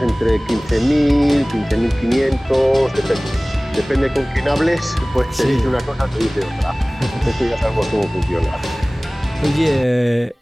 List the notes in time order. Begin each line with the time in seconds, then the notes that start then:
Already playing: B5
0.08 E1, kick, ride
0.29 D2, kick, ride
0.49 snare, ride
0.69 E1, kick, crash
1.10 B1 B5, kick, ride
1.21 G5, snare
1.29 A1 E5, snare, ride
1.43 B5
1.50 G5, ride
1.63 E5
1.70 E1 B4, kick, ride
1.91 D2, kick, ride
2.11 snare, ride
2.32 E1 G5, kick, ride
2.45 E5
2.52 D5, snare
2.65 G5
2.73 B1 E5, snare
2.87 D5
2.94 A1 G5, snare
3.04 E5, snare
3.14 D5, snare
3.25 snare
3.33 E1 E5, kick, crash
3.54 D2, kick, ride
3.74 snare, ride
3.95 E1 E5, kick, ride
4.15 G5, ride
4.36 B1 A5, kick, snare, ride
4.47 snare
4.56 A1, snare, ride
4.77 D6, ride
4.97 E1 B5, kick, ride
5.18 D2, kick, ride
5.38 snare, ride
5.58 E1, kick, ride
5.79 ride
6.00 B1, kick, ride
6.10 snare
6.20 A1, snare, ride
6.41 A5, ride
6.52 G5
6.61 E1 A5, kick, ride
6.72 A5
6.80 D2 G5, kick, ride
6.89 A5
7.00 A5, snare, ride
7.11 G5
7.21 E1 A5, kick, crash
7.32 A5
7.42 G5
7.52 A5
7.61 B1 A5, kick, snare, ride
7.82 A1, snare, ride
8.02 ride
8.22 E1, kick, ride
8.42 D2, kick, ride
8.63 snare, ride
8.83 E1, kick, ride
9.03 G5 B5, ride
9.23 B1 E5 A5, kick, snare, ride
9.34 snare
9.44 A1 A5, snare, ride
9.65 snare
9.74 floor tom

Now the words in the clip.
entre 15.000, 15.500, depende. Depende con quién hables, pues te dice una cosa, te dice otra. Esto ya sabemos cómo funciona. Oye,